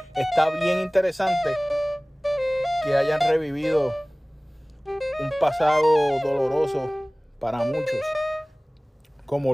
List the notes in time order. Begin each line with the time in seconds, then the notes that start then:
0.15 F#5
0.32 F5
0.45 D#5
0.60 D#5
1.27 F5
1.43 D#5
1.56 D5
1.70 D5
2.25 D5
2.38 C5
2.65 F5
2.81 D#5
3.20 F5
3.63 C5
3.73 D5
4.86 G4
5.00 C5
5.13 D#5
5.31 C#5
5.40 D5
5.51 F5
5.60 G#5
5.69 C6
5.83 A#5
5.96 G#5
6.10 F5
6.23 C5
6.38 G4
7.59 D5
7.73 C5
7.86 C5
8.02 D#5
8.15 D#5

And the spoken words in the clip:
está bien interesante que hayan revivido un pasado doloroso para muchos, como